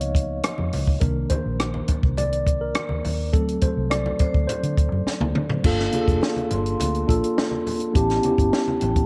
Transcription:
0.00 0.40 C#2 medium
0.00 1.03 F3 soft
0.00 1.01 A#3 soft
0.00 1.03 B3 soft
0.00 1.04 D#4 medium
0.00 1.03 C#5 medium
0.00 1.03 D#5 medium
0.00 1.04 F5 medium
0.00 closed hi-hat medium
0.15 kick medium
0.15 closed hi-hat medium
0.15 muted conga soft
0.43 cross-stick loud
0.43 closed hi-hat medium
0.43 muted conga soft
0.58 0.70 F2 medium
0.58 high conga medium
0.73 0.95 C#2 medium
0.73 open hi-hat medium
0.73 muted conga soft
0.73 low conga medium
0.87 kick medium
1.00 1.24 C2 medium
1.00 1.84 D#3 medium
1.00 1.84 A#3 medium
1.00 1.84 D4 medium
1.00 1.31 A#4 medium
1.00 kick loud
1.00 closed hi-hat medium
1.00 muted conga soft
1.29 2.19 C5 medium
1.29 kick medium
1.29 closed hi-hat medium
1.29 muted conga soft
1.29 high conga medium
1.46 1.79 A#1 medium
1.60 cross-stick loud
1.60 closed hi-hat medium
1.74 high conga medium
1.88 muted fingered electric bass stroke soft
1.88 kick medium
1.88 closed hi-hat medium
1.88 muted conga soft
1.88 low conga medium
2.03 2.72 C2 medium
2.03 kick medium
2.17 2.58 D5 loud
2.17 closed hi-hat medium
2.17 muted conga soft
2.17 low conga medium
2.33 closed hi-hat medium
2.47 kick medium
2.47 closed hi-hat medium
2.61 3.01 A#4 medium
2.75 cross-stick loud
2.75 closed hi-hat medium
2.75 muted conga soft
2.89 3.01 D#2 medium
2.89 high conga medium
3.05 3.33 D#2 medium
3.05 open hi-hat medium
3.05 muted conga soft
3.05 low conga medium
3.33 3.56 D2 loud
3.33 3.71 F#3 medium
3.33 3.71 A3 medium
3.33 3.72 C4 medium
3.33 3.63 A4 medium
3.33 kick loud
3.33 closed hi-hat medium
3.48 closed hi-hat soft
3.61 3.92 C5 medium
3.61 kick medium
3.61 closed hi-hat medium
3.61 high conga medium
3.77 4.11 C2 medium
3.90 4.50 D5 medium
3.90 cross-stick medium
3.90 closed hi-hat medium
3.90 muted conga soft
4.06 high conga medium
4.19 5.59 C5 medium
4.19 muted fingered electric bass stroke soft
4.19 kick medium
4.19 closed hi-hat medium
4.19 low conga medium
4.34 4.46 D2 medium
4.34 kick medium
4.47 5.31 C5 medium
4.47 closed hi-hat medium
4.47 muted conga soft
4.47 low conga medium
4.63 4.74 D3 medium
4.63 closed hi-hat medium
4.77 4.89 D2 medium
4.77 kick medium
4.77 closed hi-hat medium
4.92 5.03 F#2 medium
4.92 high conga soft
5.06 muted fingered electric bass stroke soft
5.06 snare soft
5.20 5.32 D2 medium
5.20 high tom medium
5.20 high conga medium
5.35 5.58 D3 medium
5.35 mid tom medium
5.35 low conga medium
5.50 floor tom medium
5.63 5.87 G1 medium
5.63 5.89 A#3 medium
5.63 5.90 D4 medium
5.63 5.90 F4 medium
5.63 5.91 A4 medium
5.63 7.04 F5 medium
5.63 kick medium
5.63 crash medium
5.63 muted conga soft
5.80 snare soft
5.92 6.95 A#3 medium
5.92 6.95 D4 medium
5.92 6.96 F4 medium
5.92 6.00 G#4 medium
5.92 closed hi-hat medium
5.92 high conga medium
6.01 6.99 A4 medium
6.08 6.19 F1 medium
6.08 kick medium
6.08 closed hi-hat soft
6.21 snare medium
6.21 muted conga soft
6.36 closed hi-hat soft
6.36 high conga medium
6.51 6.74 G1 medium
6.51 7.91 C6 soft
6.51 closed hi-hat medium
6.51 low conga medium
6.66 closed hi-hat soft
6.80 7.03 D2 medium
6.80 closed hi-hat medium
6.80 muted conga soft
6.80 low conga medium
6.95 closed hi-hat soft
7.07 7.20 A#1 medium
7.07 7.84 A#3 medium
7.07 7.85 D4 medium
7.07 7.85 F4 medium
7.07 7.86 A4 medium
7.07 kick medium
7.07 closed hi-hat medium
7.07 muted conga soft
7.24 closed hi-hat medium
7.38 snare loud
7.38 muted conga soft
7.51 high conga medium
7.67 open hi-hat medium
7.67 muted conga soft
7.67 low conga medium
7.80 closed hi-hat soft
7.93 8.18 A1 medium
7.93 8.20 B3 medium
7.93 8.20 C#4 medium
7.93 8.21 E4 medium
7.93 8.21 G4 loud
7.93 9.05 A5 medium
7.93 kick loud
7.93 closed hi-hat medium
7.93 muted conga soft
8.10 snare soft
8.10 closed hi-hat soft
8.22 9.05 B3 medium
8.22 9.05 C#4 medium
8.22 9.05 E4 medium
8.22 9.05 G4 medium
8.22 closed hi-hat medium
8.22 high conga medium
8.38 8.49 G1 medium
8.38 kick medium
8.38 closed hi-hat soft
8.53 snare medium
8.68 high conga medium
8.80 9.04 A1 medium
8.80 9.05 G5 soft
8.80 closed hi-hat medium
8.80 low conga medium
8.96 kick medium
8.96 closed hi-hat soft

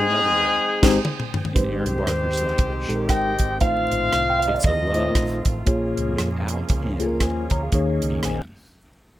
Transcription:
0.00 1.33 G#3 loud
0.00 1.31 C4 medium
0.00 1.30 D#4 medium
0.00 1.33 G#4 loud
0.00 1.54 C5 medium
0.00 1.54 G5 medium
0.00 1.54 G#5 medium
0.00 1.52 D#6 medium
0.82 0.97 G#1 loud
0.82 0.97 G#3 loud
0.82 0.97 C4 loud
0.82 0.98 D#4 loud
0.82 0.98 G4 loud
0.82 0.98 C5 loud
0.82 kick loud
0.82 snare loud
0.82 crash medium
1.05 mid tom medium
1.20 mid tom medium
1.34 floor tom loud
1.45 floor tom medium
1.54 1.81 G#1 medium
1.54 2.33 G#2 medium
1.54 5.63 D#3 medium
1.54 2.17 G#3 medium
1.54 3.59 G#3 medium
1.54 5.63 C4 medium
1.54 3.06 C4 medium
1.54 5.63 C4 medium
1.54 2.17 D#4 medium
1.54 5.63 D#4 medium
1.54 3.06 D#4 medium
1.54 3.59 G4 medium
1.54 2.17 G4 medium
1.54 3.59 G4 medium
1.54 3.06 G4 medium
1.54 1.63 B4 medium
1.54 3.14 C5 medium
1.54 3.06 C5 medium
1.54 kick medium
1.54 closed hi-hat medium
1.62 2.20 C5 medium
1.85 2.04 C2 medium
1.85 closed hi-hat medium
2.07 2.50 D#2 medium
2.07 cross-stick medium
2.07 closed hi-hat medium
2.37 cross-stick soft
2.37 closed hi-hat medium
2.48 cross-stick soft
2.58 2.84 C2 medium
2.58 kick loud
2.58 closed hi-hat medium
2.88 3.07 A#1 medium
2.88 3.32 G#3 medium
2.88 3.33 D#4 medium
2.88 3.33 G4 medium
2.88 2.94 A4 medium
2.88 closed hi-hat medium
2.96 3.36 A#4 medium
3.08 3.35 G#1 medium
3.08 3.61 G4 medium
3.08 3.57 C5 medium
3.08 3.57 D#5 medium
3.08 3.61 G5 loud
3.08 3.63 G5 medium
3.08 kick medium
3.08 cross-stick medium
3.08 closed hi-hat medium
3.39 3.58 G#1 medium
3.39 kick medium
3.39 closed hi-hat medium
3.60 3.87 A1 medium
3.60 4.38 A2 medium
3.60 4.22 A3 medium
3.60 5.65 A3 medium
3.60 5.66 A3 medium
3.60 4.23 D#4 medium
3.60 4.22 F4 medium
3.60 4.60 F4 medium
3.60 5.65 F4 medium
3.60 7.70 F4 medium
3.60 4.60 C5 medium
3.60 4.23 C5 medium
3.60 4.31 F5 medium
3.60 4.60 F5 loud
3.60 kick medium
3.60 closed hi-hat medium
3.91 4.10 A#1 medium
3.91 closed hi-hat medium
4.13 4.57 C2 medium
4.13 cross-stick loud
4.13 closed hi-hat medium
4.30 4.40 G5 medium
4.39 4.48 F5 medium
4.39 closed hi-hat medium
4.47 4.56 D#5 medium
4.54 4.63 D5 medium
4.54 4.63 F5 medium
4.63 5.08 D#2 medium
4.63 5.46 D#4 medium
4.63 5.64 C5 medium
4.63 5.41 D#5 medium
4.63 5.46 D#5 medium
4.63 kick loud
4.63 closed hi-hat medium
4.93 5.38 A3 medium
4.93 5.38 D#4 medium
4.93 5.38 F4 medium
4.93 5.39 C5 medium
4.93 closed hi-hat medium
5.15 5.41 A#1 medium
5.15 kick medium
5.15 cross-stick medium
5.15 closed hi-hat medium
5.45 5.64 A1 medium
5.45 kick medium
5.45 closed hi-hat medium
5.66 5.92 A#1 medium
5.66 6.44 A#2 medium
5.66 7.70 F3 medium
5.66 8.42 G#3 medium
5.66 6.28 A#3 medium
5.66 8.42 A#3 medium
5.66 7.70 C#4 medium
5.66 8.42 C#4 medium
5.66 6.28 F4 medium
5.66 7.70 G#4 medium
5.66 6.29 G#4 medium
5.66 6.29 C#5 medium
5.66 kick medium
5.66 closed hi-hat medium
5.97 6.16 C#2 medium
5.97 closed hi-hat medium
6.18 6.62 F2 medium
6.18 cross-stick loud
6.18 closed hi-hat medium
6.48 closed hi-hat medium
6.69 7.21 C#2 medium
6.69 kick loud
6.69 closed hi-hat medium
6.99 7.43 A#3 medium
6.99 7.44 F4 medium
6.99 7.21 G#4 medium
6.99 7.05 A4 medium
6.99 closed hi-hat medium
7.07 7.25 A#4 medium
7.20 7.46 D#2 medium
7.20 7.50 C5 soft
7.20 7.50 G#5 medium
7.20 kick medium
7.20 cross-stick medium
7.20 closed hi-hat medium
7.50 7.70 D2 medium
7.50 7.62 C#5 medium
7.50 7.61 A#5 medium
7.50 kick medium
7.50 closed hi-hat medium
7.63 7.73 G#4 soft
7.63 7.87 F5 medium
7.72 7.98 D#2 medium
7.72 8.42 D#3 medium
7.72 8.34 A#3 medium
7.72 8.42 C#4 medium
7.72 8.42 D#4 medium
7.72 8.34 D#4 medium
7.72 8.42 G#4 medium
7.72 8.35 G#4 medium
7.72 8.25 C#5 medium
7.72 kick medium
7.72 closed hi-hat medium
8.02 8.21 C#2 medium
8.02 closed hi-hat medium
8.23 8.42 A#1 medium
8.23 8.42 C5 soft
8.23 8.42 G#5 medium
8.23 cross-stick loud
8.23 closed hi-hat medium

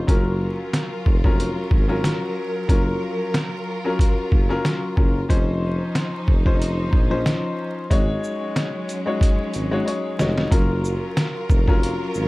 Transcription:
0.07 0.58 F#1 loud
0.07 1.14 F#3 medium
0.07 5.26 F#3 medium
0.07 1.14 C#4 medium
0.07 1.14 F4 medium
0.07 2.67 F4 medium
0.07 1.14 A#4 loud
0.07 5.26 A#4 medium
0.07 kick loud
0.07 closed hi-hat medium
0.73 snare loud
0.73 closed hi-hat medium
1.06 1.56 F1 loud
1.06 kick medium
1.24 1.84 F#3 medium
1.24 1.84 C#4 medium
1.24 1.84 F4 medium
1.24 1.84 A#4 loud
1.24 kick medium
1.40 closed hi-hat medium
1.71 2.10 G#1 medium
1.71 kick loud
1.88 2.63 F#3 loud
1.88 2.63 C#4 medium
1.88 2.63 F4 medium
1.88 2.63 A#4 loud
2.04 snare loud
2.04 closed hi-hat medium
2.68 2.94 F#1 loud
2.68 3.74 F#3 medium
2.68 3.75 C#4 medium
2.68 5.27 F4 medium
2.68 3.75 F4 medium
2.68 3.75 A#4 loud
2.68 kick loud
2.68 closed hi-hat medium
3.34 snare loud
3.34 closed hi-hat medium
3.84 4.44 F#3 medium
3.84 4.44 C#4 medium
3.84 4.45 F4 medium
3.84 4.45 A#4 medium
3.99 kick loud
3.99 closed hi-hat medium
4.32 4.57 F#1 loud
4.32 kick loud
4.49 4.63 F#3 medium
4.49 4.63 C#4 medium
4.49 4.64 F4 medium
4.49 4.64 A#4 loud
4.64 4.94 F#3 medium
4.64 4.95 C#4 medium
4.64 4.95 F4 medium
4.64 4.95 A#4 medium
4.64 snare loud
4.64 closed hi-hat medium
4.96 5.22 F#1 loud
4.96 5.27 F#3 medium
4.96 5.27 C#4 medium
4.96 5.27 F4 medium
4.96 5.28 A#4 medium
4.96 kick loud
5.29 5.80 F1 loud
5.29 6.35 F3 medium
5.29 7.89 F3 medium
5.29 6.35 C#4 medium
5.29 6.36 D#4 medium
5.29 7.89 D#4 medium
5.29 6.36 C5 loud
5.29 7.89 C5 medium
5.29 kick loud
5.29 closed hi-hat medium
5.95 snare loud
5.95 closed hi-hat medium
6.28 6.95 F1 loud
6.28 kick medium
6.45 7.05 F3 medium
6.45 7.05 C#4 medium
6.45 7.05 D#4 medium
6.45 7.06 C5 loud
6.45 kick medium
6.62 closed hi-hat medium
6.93 7.32 A#1 medium
6.93 kick loud
7.10 7.84 F3 medium
7.10 7.84 C#4 medium
7.10 7.85 D#4 medium
7.10 7.85 C5 loud
7.26 snare loud
7.26 closed hi-hat medium
7.90 8.16 G#1 loud
7.90 10.49 F#3 medium
7.90 8.96 G#3 medium
7.90 10.49 G#3 medium
7.90 10.49 C#4 medium
7.90 8.97 D#4 loud
7.90 8.97 F#4 medium
7.90 8.97 C#5 loud
7.90 kick loud
7.90 closed hi-hat medium
8.24 shaker medium
8.56 snare loud
8.56 closed hi-hat medium
8.89 closed hi-hat medium
8.89 shaker medium
9.06 9.66 G#3 medium
9.06 9.66 D#4 medium
9.06 9.66 F#4 medium
9.06 9.66 C#5 medium
9.21 kick loud
9.21 closed hi-hat medium
9.54 9.79 G#1 medium
9.54 closed hi-hat medium
9.54 shaker medium
9.71 9.84 G#3 loud
9.71 9.85 D#4 medium
9.71 9.85 F#4 medium
9.71 9.85 C#5 medium
9.86 10.16 G#3 medium
9.86 10.17 D#4 medium
9.86 10.17 F#4 medium
9.86 10.17 C#5 medium
9.86 closed hi-hat medium
10.19 10.44 F1 loud
10.19 10.49 G#3 medium
10.19 10.50 D#4 medium
10.19 10.50 F#4 medium
10.19 10.50 C#5 medium
10.19 snare loud
10.19 shaker medium
10.38 snare medium
10.51 11.01 F#1 loud
10.51 11.57 F#3 loud
10.51 12.28 F#3 medium
10.51 11.57 C#4 medium
10.51 11.57 F4 medium
10.51 12.28 F4 medium
10.51 12.28 A#4 loud
10.51 11.58 A#4 loud
10.51 kick loud
10.51 closed hi-hat medium
10.85 shaker medium
11.17 snare loud
11.17 closed hi-hat medium
11.50 11.99 F1 loud
11.50 kick loud
11.50 shaker medium
11.68 12.27 F#3 medium
11.68 12.27 C#4 medium
11.68 12.28 F4 medium
11.68 12.28 A#4 loud
11.68 kick medium
11.83 closed hi-hat medium
12.14 12.28 G#1 loud
12.14 shaker medium

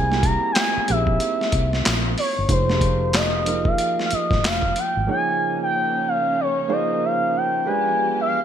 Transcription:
0.00 0.36 C2 loud
0.00 0.10 E4 medium
0.00 0.10 G#4 medium
0.00 0.26 G#5 loud
0.11 0.83 A#3 medium
0.11 0.84 C4 medium
0.11 0.84 E4 medium
0.11 0.17 G4 medium
0.11 snare soft
0.19 0.87 G#4 medium
0.23 0.51 A#5 loud
0.23 kick medium
0.23 closed hi-hat medium
0.52 0.60 G5 medium
0.52 closed hi-hat medium
0.56 0.92 G#5 loud
0.56 snare loud
0.56 clap medium
0.77 muted fingered electric bass stroke soft
0.88 1.17 A#1 medium
0.88 2.09 A#3 medium
0.88 2.10 C4 medium
0.88 0.97 D#4 medium
0.88 2.09 G4 medium
0.88 2.10 G#4 medium
0.88 1.86 E5 medium
0.88 closed hi-hat medium
0.96 2.13 E4 medium
1.07 kick medium
1.20 closed hi-hat medium
1.41 snare soft
1.52 1.81 C2 medium
1.52 kick medium
1.52 closed hi-hat medium
1.73 snare soft
1.85 2.14 A#1 medium
1.85 snare loud
1.85 clap loud
1.85 closed hi-hat medium
2.18 2.52 C#5 medium
2.18 open hi-hat soft
2.39 2.49 G1 medium
2.49 3.75 F1 loud
2.49 2.67 F3 medium
2.49 2.67 A#3 medium
2.49 2.68 D#4 medium
2.49 2.68 G#4 medium
2.49 2.68 C5 medium
2.49 3.16 C5 medium
2.49 kick loud
2.49 closed hi-hat medium
2.69 3.41 F3 medium
2.69 3.42 A#3 medium
2.69 3.42 D#4 medium
2.69 2.75 G4 soft
2.69 3.42 C5 medium
2.69 snare soft
2.77 3.45 G#4 medium
2.81 kick medium
2.81 closed hi-hat medium
3.13 3.69 D#5 loud
3.13 snare loud
3.13 clap medium
3.13 closed hi-hat medium
3.46 4.67 F3 medium
3.46 4.68 A#3 medium
3.46 4.68 D#4 medium
3.46 3.54 G4 medium
3.46 4.68 A#4 medium
3.46 closed hi-hat medium
3.53 4.71 G#4 medium
3.65 4.05 F5 loud
3.65 kick medium
3.78 closed hi-hat medium
3.99 snare soft
4.06 4.15 F5 medium
4.11 4.48 D#5 medium
4.11 muted fingered electric bass stroke soft
4.11 closed hi-hat medium
4.31 4.45 G#1 medium
4.31 kick medium
4.31 snare soft
4.44 4.72 F1 medium
4.44 4.80 F5 medium
4.44 snare loud
4.44 clap loud
4.44 closed hi-hat medium
4.62 kick medium
4.76 5.09 G5 loud
4.76 closed hi-hat medium
4.97 5.07 G#1 medium
5.07 7.63 C#3 medium
5.07 6.29 F3 medium
5.07 6.29 A#3 medium
5.07 7.63 A#3 medium
5.07 7.63 C#4 medium
5.07 6.29 D#4 medium
5.07 6.29 G#4 medium
5.07 6.29 C#5 medium
5.11 5.58 G#5 medium
5.63 6.10 G5 medium
6.08 6.42 F5 medium
6.40 6.74 C#5 medium
6.68 7.59 F3 medium
6.68 7.60 A#3 medium
6.68 7.60 D#4 medium
6.68 7.60 G#4 medium
6.68 7.60 C5 medium
6.72 7.06 D#5 medium
7.05 7.38 F5 loud
7.37 7.70 G5 loud
7.65 8.45 F3 medium
7.65 8.45 G#3 medium
7.65 8.45 B3 medium
7.65 8.45 D4 medium
7.65 8.45 F4 medium
7.65 8.45 G4 medium
7.65 8.45 B4 medium
7.65 8.19 G#5 loud
8.21 8.45 F5 loud

